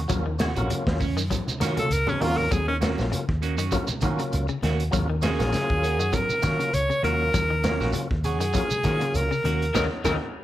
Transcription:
0.08 D#2 F#3 A#3 C#4 F4, kick, closed hi-hat, high conga, low conga, shekere
0.26 D#3
0.39 C#4 F#4 G#4, muted clean electric guitar stroke, snare, closed hi-hat, high conga, shekere
0.56 A#1 F#3 A#3 C#4 F4 F#4, closed hi-hat, low conga, shekere
0.70 C#3, closed hi-hat, high conga, shekere
0.87 D#2, kick, snare
1.00 C#4, muted clean electric guitar stroke, kick, open hi-hat, high conga, shekere
1.16 F#2 D#3, shekere
1.30 F#3, kick, closed hi-hat, high conga, low conga, shekere
1.47 muted fingered electric bass stroke, high conga, shekere
1.60 D#3 F#3 A#3 C#4 F4 F#4, snare, closed hi-hat, high conga, shekere
1.77 C#3 A4, closed hi-hat, high conga, shekere
1.90 C#2 A#4, closed hi-hat, shekere
2.07 C#3 C#4, low conga, shekere
2.20 D#2 D#3 F#3 A#3 C#4 F4 F#4, open hi-hat, low conga
2.38 A#4, low conga
2.51 D#2 F#3 G#4, kick, closed hi-hat, high conga, low conga, shekere
2.68 D#3 C#4
2.81 F#3 A#3 C#4 F4 F#4, snare, closed hi-hat, high conga, shekere
2.98 A#1, snare, low conga, shekere
3.12 C#3, closed hi-hat, high conga, shekere
3.29 D#2, kick
3.42 A#3 C#4 F#4, closed hi-hat, shekere
3.58 F#2 D#3 C#4 F#4, closed hi-hat, shekere
3.72 F#3 A#3 C#4 F4, kick, closed hi-hat, high conga, low conga, shekere
3.87 muted fingered electric bass stroke, high conga, shekere
4.01 D#3 F#3 A#3 C#4 F4 F#4, kick, closed hi-hat, high conga, shekere
4.19 C#3, closed hi-hat, shekere
4.32 C#2, closed hi-hat, high conga, shekere
4.48 C#3, shekere
4.62 D#2 D#3 A#3 C#4 F#4, snare, closed hi-hat, high conga
4.80 closed hi-hat
4.91 D#2 F#3 A#3 C#4 F4, kick, closed hi-hat, high conga, low conga, shekere
5.10 D#3
5.22 A#3 C#4 F4 F#4 G#4, snare, closed hi-hat, high conga, shekere
5.38 A#1 F#3 A#3 C#4 F4, snare, closed hi-hat, low conga, shekere
5.53 C#3, snare, closed hi-hat, high conga, shekere
5.70 D#2, kick
5.83 A#3 C#4 F#4, closed hi-hat, shekere
5.99 F#2 D#3 C#4 F#4, shekere
6.13 F#3 A#4, kick, closed hi-hat, high conga, low conga, shekere
6.29 muted fingered electric bass stroke, high conga, shekere
6.42 D#3 F#3 A#3 C#4 F4 F#4, muted clean electric guitar stroke, kick, snare, closed hi-hat, high conga, shekere
6.59 C#3, closed hi-hat, shekere
6.73 C#2 C#5, closed hi-hat, high conga, shekere
6.90 C#3, shekere
7.03 D#2 D#3 F#3 A#3 C#4 F4 F#4 A#4, closed hi-hat, high conga
7.34 D#2 F#3, kick, closed hi-hat, high conga, low conga, shekere
7.50 D#3
7.64 F#3 A#3 C#4 F4, snare, closed hi-hat, high conga, shekere
7.80 A#1 C#4 F#4, snare, low conga, shekere
7.93 C#3, closed hi-hat, high conga, shekere
8.11 D#2, kick
8.24 C#4 F#4 G#4, muted clean electric guitar stroke, closed hi-hat, high conga, shekere
8.40 F#2 D#3 F#4, closed hi-hat, shekere
8.54 F#3 A#3 C#4 F4, kick, closed hi-hat, high conga, low conga, shekere
8.70 muted fingered electric bass stroke, high conga, shekere
8.84 D#3 F#3 A#3 C#4 F4 F#4, muted clean electric guitar stroke, kick, closed hi-hat, high conga, shekere
9.00 C#3, closed hi-hat, shekere
9.14 C#2 A#4, closed hi-hat, high conga, shekere
9.31 C#3, shekere
9.44 D#2 D#3 A#3 C#4 F#4, closed hi-hat, high conga
9.62 closed hi-hat
9.74 D#2 C#3 D#3 F#3 A#3 C#4 D#4 A#4, kick, snare, low conga, shekere
10.04 D#2 C#3 D#3 F#3 A#3 C#4 D#4 A#4, kick, snare, low conga, shekere

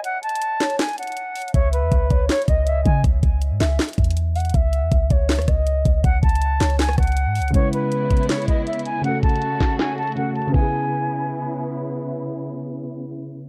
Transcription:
0.04 F#5, closed hi-hat
0.23 A5, closed hi-hat
0.29 closed hi-hat
0.35 closed hi-hat
0.42 closed hi-hat
0.60 C#5, snare, clap, closed hi-hat
0.70 closed hi-hat
0.79 G#5, snare, clap, closed hi-hat
0.84 closed hi-hat
0.89 closed hi-hat
0.93 closed hi-hat
0.98 F#5, closed hi-hat
1.03 closed hi-hat
1.07 closed hi-hat
1.12 closed hi-hat
1.17 closed hi-hat
1.36 closed hi-hat, open hi-hat
1.42 closed hi-hat
1.48 closed hi-hat
1.54 C#2 C#5 E5, kick, closed hi-hat
1.73 B4, closed hi-hat
1.82 E2
1.92 C#2, kick, closed hi-hat
2.10 C#2 C#5, kick, closed hi-hat
2.29 C#5, snare, clap, closed hi-hat
2.36 closed hi-hat
2.42 closed hi-hat
2.47 C#2 D#5, kick, closed hi-hat
2.67 E5, closed hi-hat
2.85 C#3 G#5, kick, closed hi-hat
3.04 C#2, kick, closed hi-hat
3.23 C#2, kick, closed hi-hat
3.42 closed hi-hat
3.51 G#2
3.60 C#2 E5, snare, clap, closed hi-hat
3.79 snare, clap, closed hi-hat
3.84 closed hi-hat
3.89 closed hi-hat
3.93 closed hi-hat
3.98 E2, kick, closed hi-hat
4.04 closed hi-hat
4.11 closed hi-hat
4.17 closed hi-hat
4.35 F#5, closed hi-hat, open hi-hat
4.40 closed hi-hat
4.45 closed hi-hat
4.50 closed hi-hat
4.54 C#2 E5, kick, closed hi-hat
4.73 closed hi-hat
4.82 E2
4.92 C#2, kick, closed hi-hat
5.10 C#2 C#5, kick, closed hi-hat
5.29 snare, clap, closed hi-hat
5.35 D#2, cross-stick, closed hi-hat
5.42 closed hi-hat
5.48 C#2 D#5, kick, cross-stick, closed hi-hat
5.67 closed hi-hat
5.85 C#2, kick, closed hi-hat
6.04 C#2 F#5, kick, closed hi-hat
6.23 C#2 A5, kick, closed hi-hat
6.29 closed hi-hat
6.35 closed hi-hat
6.42 closed hi-hat
6.60 C#2 C#5, snare, clap, closed hi-hat
6.70 closed hi-hat
6.79 G#5, snare, clap, closed hi-hat
6.84 closed hi-hat
6.89 cross-stick, closed hi-hat
6.93 closed hi-hat
6.98 C#2 F#5, kick, cross-stick, closed hi-hat
7.03 closed hi-hat
7.07 closed hi-hat
7.12 closed hi-hat
7.17 closed hi-hat
7.26 G#2
7.35 closed hi-hat, open hi-hat
7.40 C#2, closed hi-hat
7.48 C#3, closed hi-hat
7.53 C#3 G#3 B3 E4 C#5, kick, closed hi-hat
7.57 B4
7.73 B4, closed hi-hat
7.92 closed hi-hat
8.10 kick, closed hi-hat
8.17 closed hi-hat
8.23 closed hi-hat
8.29 C#5, snare, clap, closed hi-hat
8.35 closed hi-hat
8.42 closed hi-hat
8.48 D#5, kick, closed hi-hat
8.67 E5, closed hi-hat
8.73 closed hi-hat
8.79 closed hi-hat
8.85 G#5, closed hi-hat
9.01 C#3 A3 F#4 F#5, closed hi-hat
9.06 F#4 A4
9.23 A5, kick, closed hi-hat
9.29 closed hi-hat
9.36 closed hi-hat
9.42 closed hi-hat
9.60 kick, snare, clap, closed hi-hat
9.79 G#5, snare, clap, closed hi-hat
9.98 A5, closed hi-hat
10.03 closed hi-hat
10.07 closed hi-hat
10.12 C#3, closed hi-hat
10.17 A3 F#4 A4 F#5, closed hi-hat
10.35 A5, closed hi-hat
10.42 closed hi-hat
10.47 C#3, closed hi-hat
10.52 C#3 B3 E4 G#5, kick, crash
10.57 E4
10.61 G#4

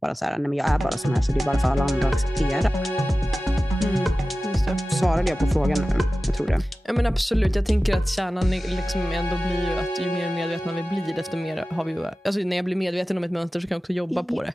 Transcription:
0.67 F#1 F#4, kick, percussion blips, maracas
0.81 F#3, percussion blips, maracas
0.92 closed hi-hat, maracas
0.99 G#5
1.05 E3, mid tom, maracas
1.15 kick, maracas
1.27 E1 C#5, maracas
1.40 closed hi-hat, percussion blips, maracas
1.53 A1 C#4, maracas
1.64 kick, maracas
1.77 F#3, maracas
1.88 F#3, closed hi-hat, maracas
2.01 F#1, percussion blips, maracas
2.12 kick, cross-stick, maracas
2.26 maracas
2.37 E1, closed hi-hat, maracas
2.50 maracas
2.61 F#1, kick, maracas
2.74 F#3, maracas
2.85 closed hi-hat, maracas
2.98 E3, mid tom, maracas
3.09 kick, maracas
3.22 E1, maracas
3.33 closed hi-hat, percussion blips, maracas
3.47 A1 C#4, maracas
3.57 kick, maracas
3.70 F#3, maracas
3.81 F#3, closed hi-hat, maracas
3.95 mid tom, maracas
4.06 E1, kick, cross-stick, maracas
4.19 mid tom, percussion blips, maracas
4.30 closed hi-hat, maracas
4.43 maracas
4.54 F#1, kick, maracas
4.68 F#3, percussion blips, maracas
4.78 closed hi-hat, maracas
4.91 E3, mid tom, maracas
5.03 kick, maracas
5.16 E1, maracas
5.27 closed hi-hat, percussion blips, maracas
5.40 A1 C#4, maracas
5.51 kick, maracas
5.64 F#3, maracas
5.75 F#3, closed hi-hat, maracas
5.89 F#1, maracas
6.00 kick, cross-stick, percussion blips, maracas
6.13 maracas
6.24 E1, closed hi-hat, maracas
6.37 maracas
6.48 F#1, kick
6.72 closed hi-hat
6.96 kick
7.10 E1
7.21 closed hi-hat
7.34 A1
7.45 kick
7.69 C#2, closed hi-hat
7.82 E1
7.93 kick, cross-stick
8.17 closed hi-hat
8.41 F#1 F#3 F#4, kick, crash
8.49 C#5
8.57 G#5

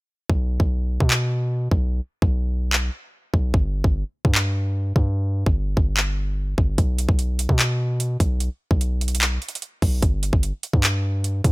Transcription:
0.30 B1, kick
0.60 B1, kick
1.00 B2, kick
1.11 clap
1.71 B1, kick
2.22 B1, kick
2.73 clap
3.34 B1, kick
3.54 G1, kick
3.84 G1, kick
4.25 G2, kick
4.35 clap
4.96 G2, kick
5.46 G1, kick
5.77 G1, kick
5.97 clap
6.58 G1, kick
6.78 B1, kick, closed hi-hat
6.99 closed hi-hat
7.09 B1, kick
7.19 closed hi-hat
7.39 closed hi-hat
7.49 B2, kick
7.59 clap, closed hi-hat
8.00 closed hi-hat
8.20 B1, kick, closed hi-hat
8.40 closed hi-hat
8.71 B1, kick
8.81 closed hi-hat
9.01 closed hi-hat
9.08 closed hi-hat
9.15 closed hi-hat
9.21 clap, closed hi-hat
9.42 closed hi-hat
9.49 closed hi-hat
9.55 closed hi-hat
9.62 closed hi-hat
9.82 B1, kick, open hi-hat
10.02 G1, kick, closed hi-hat
10.23 closed hi-hat
10.33 G1, kick
10.43 closed hi-hat
10.63 closed hi-hat
10.73 G2, kick
10.84 clap, closed hi-hat
11.24 closed hi-hat
11.44 G2, kick, closed hi-hat

